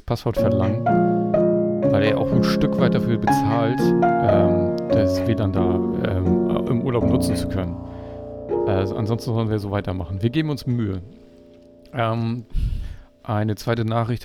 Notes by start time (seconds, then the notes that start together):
0.36 A#2 C#5
0.86 F3 G#3 F4 F5
1.34 F3 G#3 F4 D#5
1.82 C#3 C#5
2.07 C5
2.32 F3 G#3 F4
2.78 F3 G#3 F4
3.27 C#3 G#5
3.79 F3 A#3 F4
4.02 F5
4.29 F3 A#3 F4 D#5
4.90 F#2 C#5
5.56 F#3 A#3 F4
6.25 F#3 A#3 F4
7.01 A#1 F2
8.49 F4 G#4 A#4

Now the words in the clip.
Passwort verlangen, weil er ja auch ein Stück weit dafür bezahlt, ähm, das WLAN da ähm, im Urlaub nutzen zu können. Also ansonsten sollen wir so weitermachen. Wir geben uns Mühe. Ähm, eine zweite Nachricht